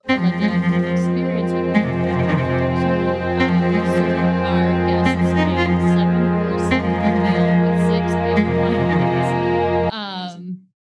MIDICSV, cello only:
0, 0, Header, 1, 2, 480
1, 0, Start_track
1, 0, Key_signature, -4, "minor"
1, 0, Tempo, 413793
1, 104, Time_signature, 4, 2, 24, 8
1, 11489, End_track
2, 0, Start_track
2, 0, Title_t, "Cello"
2, 0, Program_c, 0, 42
2, 104, Note_on_c, 0, 60, 87
2, 201, Note_off_c, 0, 60, 0
2, 226, Note_on_c, 0, 53, 62
2, 320, Note_off_c, 0, 53, 0
2, 344, Note_on_c, 0, 53, 60
2, 440, Note_off_c, 0, 53, 0
2, 465, Note_on_c, 0, 56, 79
2, 559, Note_off_c, 0, 56, 0
2, 585, Note_on_c, 0, 53, 59
2, 681, Note_off_c, 0, 53, 0
2, 706, Note_on_c, 0, 53, 88
2, 800, Note_off_c, 0, 53, 0
2, 825, Note_on_c, 0, 53, 61
2, 921, Note_off_c, 0, 53, 0
2, 947, Note_on_c, 0, 53, 62
2, 1040, Note_off_c, 0, 53, 0
2, 2026, Note_on_c, 0, 56, 89
2, 2122, Note_off_c, 0, 56, 0
2, 2148, Note_on_c, 0, 48, 59
2, 2240, Note_off_c, 0, 48, 0
2, 2265, Note_on_c, 0, 48, 60
2, 2361, Note_off_c, 0, 48, 0
2, 2387, Note_on_c, 0, 53, 79
2, 2480, Note_off_c, 0, 53, 0
2, 2505, Note_on_c, 0, 48, 60
2, 2601, Note_off_c, 0, 48, 0
2, 2627, Note_on_c, 0, 51, 91
2, 2720, Note_off_c, 0, 51, 0
2, 2744, Note_on_c, 0, 48, 60
2, 2841, Note_off_c, 0, 48, 0
2, 2866, Note_on_c, 0, 48, 61
2, 2959, Note_off_c, 0, 48, 0
2, 3945, Note_on_c, 0, 60, 93
2, 4041, Note_off_c, 0, 60, 0
2, 4067, Note_on_c, 0, 53, 60
2, 4160, Note_off_c, 0, 53, 0
2, 4184, Note_on_c, 0, 53, 63
2, 4281, Note_off_c, 0, 53, 0
2, 4307, Note_on_c, 0, 56, 85
2, 4400, Note_off_c, 0, 56, 0
2, 4425, Note_on_c, 0, 53, 61
2, 4521, Note_off_c, 0, 53, 0
2, 4547, Note_on_c, 0, 53, 88
2, 4640, Note_off_c, 0, 53, 0
2, 4664, Note_on_c, 0, 53, 60
2, 4761, Note_off_c, 0, 53, 0
2, 4787, Note_on_c, 0, 53, 66
2, 4880, Note_off_c, 0, 53, 0
2, 5864, Note_on_c, 0, 60, 92
2, 5960, Note_off_c, 0, 60, 0
2, 5986, Note_on_c, 0, 53, 61
2, 6079, Note_off_c, 0, 53, 0
2, 6104, Note_on_c, 0, 53, 59
2, 6201, Note_off_c, 0, 53, 0
2, 6225, Note_on_c, 0, 63, 82
2, 6319, Note_off_c, 0, 63, 0
2, 6344, Note_on_c, 0, 53, 61
2, 6441, Note_off_c, 0, 53, 0
2, 6466, Note_on_c, 0, 65, 90
2, 6560, Note_off_c, 0, 65, 0
2, 6586, Note_on_c, 0, 53, 63
2, 6681, Note_off_c, 0, 53, 0
2, 6709, Note_on_c, 0, 53, 62
2, 6801, Note_off_c, 0, 53, 0
2, 7785, Note_on_c, 0, 60, 89
2, 7881, Note_off_c, 0, 60, 0
2, 7907, Note_on_c, 0, 53, 64
2, 8000, Note_off_c, 0, 53, 0
2, 8026, Note_on_c, 0, 53, 60
2, 8122, Note_off_c, 0, 53, 0
2, 8147, Note_on_c, 0, 56, 82
2, 8240, Note_off_c, 0, 56, 0
2, 8266, Note_on_c, 0, 53, 59
2, 8362, Note_off_c, 0, 53, 0
2, 8387, Note_on_c, 0, 53, 92
2, 8480, Note_off_c, 0, 53, 0
2, 8507, Note_on_c, 0, 53, 62
2, 8602, Note_off_c, 0, 53, 0
2, 8628, Note_on_c, 0, 53, 65
2, 8720, Note_off_c, 0, 53, 0
2, 9704, Note_on_c, 0, 56, 91
2, 9801, Note_off_c, 0, 56, 0
2, 9827, Note_on_c, 0, 48, 61
2, 9920, Note_off_c, 0, 48, 0
2, 9944, Note_on_c, 0, 48, 60
2, 10041, Note_off_c, 0, 48, 0
2, 10066, Note_on_c, 0, 53, 79
2, 10160, Note_off_c, 0, 53, 0
2, 10184, Note_on_c, 0, 48, 59
2, 10281, Note_off_c, 0, 48, 0
2, 10307, Note_on_c, 0, 51, 90
2, 10400, Note_off_c, 0, 51, 0
2, 10426, Note_on_c, 0, 48, 61
2, 10522, Note_off_c, 0, 48, 0
2, 10548, Note_on_c, 0, 48, 64
2, 10640, Note_off_c, 0, 48, 0
2, 11489, End_track
0, 0, End_of_file